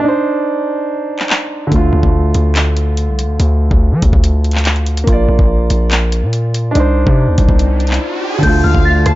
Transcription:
0.00 1.66 D4 medium
0.04 1.68 D#4 medium
0.08 1.71 C5 medium
1.19 clap medium
1.30 clap loud
1.67 5.01 D3 medium
1.71 1.92 D2 loud
1.71 5.03 A3 medium
1.71 kick loud
1.71 closed hi-hat medium
1.76 5.05 F4 medium
1.93 2.03 D2 loud
2.03 2.33 D2 loud
2.03 kick medium
2.34 3.10 D2 loud
2.34 closed hi-hat medium
2.56 clap loud
2.56 closed hi-hat medium
2.77 closed hi-hat medium
2.97 closed hi-hat medium
3.08 3.25 C2 loud
3.19 closed hi-hat medium
3.24 3.39 D2 loud
3.40 3.70 D2 loud
3.40 closed hi-hat medium
3.71 3.94 D2 loud
3.71 kick medium
3.92 4.02 F3 loud
4.02 4.12 D2 loud
4.02 kick loud
4.02 closed hi-hat medium
4.13 5.04 D2 loud
4.13 kick medium
4.24 closed hi-hat medium
4.44 closed hi-hat soft
4.51 clap medium
4.51 closed hi-hat medium
4.58 closed hi-hat medium
4.65 clap loud
4.65 closed hi-hat medium
4.76 closed hi-hat soft
4.86 closed hi-hat medium
4.97 closed hi-hat medium
5.04 5.28 A#1 loud
5.04 6.70 A#3 medium
5.04 kick loud
5.04 closed hi-hat medium
5.08 6.72 F4 medium
5.12 6.74 D5 medium
5.28 5.38 A#1 loud
5.39 5.69 A#1 loud
5.39 kick loud
5.70 6.24 A#1 loud
5.70 closed hi-hat medium
5.91 clap loud
5.91 closed hi-hat medium
6.12 closed hi-hat medium
6.23 6.73 A#2 loud
6.33 closed hi-hat medium
6.54 closed hi-hat medium
6.71 8.38 D4 medium
6.75 7.05 C2 loud
6.75 8.40 D#4 medium
6.75 closed hi-hat medium
6.75 riser medium
6.80 8.42 C5 medium
7.07 7.29 C3 loud
7.07 kick medium
7.28 7.38 D#2 medium
7.38 7.48 C2 loud
7.38 kick medium
7.38 closed hi-hat medium
7.49 7.99 C2 loud
7.49 kick medium
7.59 closed hi-hat medium
7.80 closed hi-hat soft
7.87 clap medium
7.87 closed hi-hat medium
7.94 closed hi-hat medium
8.38 9.16 D3 medium
8.43 8.63 D2 loud
8.43 9.16 D3 medium
8.43 9.16 A3 medium
8.43 9.16 F4 medium
8.43 9.16 A4 medium
8.43 9.16 D5 medium
8.43 8.62 G6 loud
8.43 kick loud
8.43 closed hi-hat medium
8.43 crash loud
8.47 9.16 F4 medium
8.64 8.74 D2 loud
8.64 9.04 F5 medium
8.64 8.83 F6 medium
8.75 9.05 D2 loud
8.75 kick loud
8.85 9.04 A6 medium
9.06 9.16 D2 loud
9.06 9.16 A5 medium
9.06 9.16 C7 medium
9.06 cross-stick loud
9.06 closed hi-hat medium

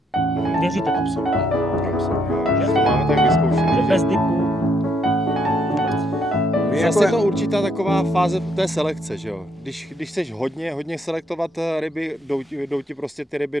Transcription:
0.14 0.35 A0 soft
0.14 0.35 A1 soft
0.14 0.45 F#5 medium
0.36 0.55 C#4 soft
0.36 0.55 E4 soft
0.36 0.55 A4 soft
0.45 0.56 G#5 medium
0.54 0.77 A0 soft
0.54 0.76 A1 soft
0.54 0.87 A5 medium
0.77 0.96 C#4 soft
0.77 0.96 E4 soft
0.77 0.96 A4 soft
0.86 0.97 F#5 medium
0.94 1.16 A0 soft
0.94 1.16 A1 soft
0.94 1.25 G#5 medium
1.16 1.33 C#4 soft
1.16 1.33 E4 soft
1.16 1.34 A4 soft
1.26 1.35 F#5 medium
1.33 1.53 B0 soft
1.33 1.53 B1 soft
1.33 1.52 E5 medium
1.51 1.71 B3 soft
1.51 1.71 E4 soft
1.51 1.71 G#4 soft
1.51 2.28 D5 medium
1.72 1.91 B0 soft
1.72 1.92 B1 soft
1.93 2.09 B3 soft
1.93 2.10 E4 soft
1.93 2.10 G#4 soft
2.11 2.29 B0 medium
2.11 2.29 B1 medium
2.29 2.46 B3 soft
2.29 2.46 E4 soft
2.29 2.46 G#4 soft
2.46 2.66 C#1 medium
2.46 2.66 C#2 medium
2.46 2.75 E5 medium
2.67 2.85 A3 medium
2.67 2.85 E4 medium
2.67 2.85 A4 medium
2.76 2.86 F#5 medium
2.86 3.08 D1 medium
2.86 3.08 D2 medium
2.86 3.17 G#5 medium
3.08 3.26 A3 soft
3.08 3.26 D4 soft
3.08 3.27 F#4 soft
3.17 3.28 F#5 medium
3.28 3.49 E1 medium
3.28 3.49 E2 medium
3.28 3.59 E5 medium
3.50 3.68 G#3 soft
3.50 3.68 D4 soft
3.50 3.68 E4 soft
3.58 3.66 G#5 medium
3.68 3.90 A1 soft
3.68 3.91 A2 soft
3.68 4.14 G#5 medium
3.91 4.12 A3 soft
3.91 4.12 C#4 soft
3.91 4.12 E4 soft
4.14 4.38 A1 soft
4.14 4.38 A2 soft
4.14 4.61 A5 medium
4.39 4.59 A3 soft
4.39 4.59 C#4 soft
4.39 4.59 E4 soft
4.62 4.83 A1 medium
4.62 4.83 A2 soft
4.83 5.03 A3 soft
4.83 5.03 C#4 soft
4.83 5.03 E4 soft
5.04 5.26 A1 soft
5.04 5.26 A2 soft
5.04 5.36 F#5 medium
5.26 5.46 A3 soft
5.26 5.46 D4 soft
5.26 5.47 F#4 soft
5.36 5.48 G#5 medium
5.45 5.69 A1 soft
5.45 5.69 A2 soft
5.45 5.80 A5 medium
5.69 5.89 A3 soft
5.69 5.89 D4 soft
5.69 5.90 F#4 soft
5.79 5.91 F#5 medium
5.88 6.11 A1 soft
5.88 6.11 A2 soft
5.88 6.21 G#5 medium
6.12 6.31 A3 soft
6.12 6.31 D4 soft
6.12 6.31 F#4 soft
6.22 6.33 F#5 medium
6.31 6.54 A1 soft
6.31 6.54 A2 soft
6.31 6.54 E5 medium
6.53 6.77 G#3 soft
6.53 6.77 B3 soft
6.53 6.78 E4 soft
6.53 7.61 D5 medium
6.80 7.05 A1 soft
6.80 7.05 A2 soft
7.06 7.30 G#3 soft
7.06 7.31 B3 soft
7.06 7.31 E4 soft
7.32 7.61 A1 soft
7.32 7.61 A2 soft
7.61 7.86 G#3 soft
7.61 7.86 B3 soft
7.61 7.86 E4 soft
7.86 11.51 A1 soft
7.86 11.51 E2 soft
7.86 11.51 E3 soft
7.86 11.52 A3 soft
7.86 11.52 C#4 soft
7.86 11.52 E4 soft
7.86 11.50 A4 soft

